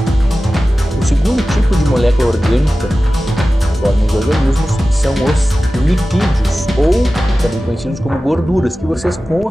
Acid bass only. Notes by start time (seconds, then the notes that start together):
0.07 E2
0.20 E1
0.31 E3
0.43 A2
0.54 E2
0.78 E2
0.91 E1
1.02 E2
1.25 E2
1.38 D2
1.49 E2
1.62 E1
1.73 E3
1.86 A2
1.96 E2
2.20 E2
2.33 E1
2.44 E2
2.67 E2
2.80 D2
2.91 E2
3.04 E1
3.14 E3
3.27 A2
3.38 E2
3.62 E2
3.74 E1
3.85 E2
4.09 E2
4.21 D2
4.32 E2
4.45 E1
4.56 E3
4.69 A2
4.79 E2
5.03 E2
5.16 E1
5.27 E2
5.50 E2
5.63 D2
5.74 E2
5.87 E1
5.98 E3
6.10 A2
6.21 E2
6.45 E2
6.58 E1
6.68 E2
6.92 E2
7.05 D2
7.16 E2
7.29 E1
7.39 E3
7.52 A2
7.63 E2
7.76 E1
7.87 E3
8.00 A2
8.10 E2
8.34 E2
8.47 E1
8.57 E2
8.81 E2
8.94 D2
9.05 E2
9.18 E1
9.28 E3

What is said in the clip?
O segundo tipo de molécula orgânica que forma os organismos são os lipídios ou também conhecidos como gorduras, que vocês com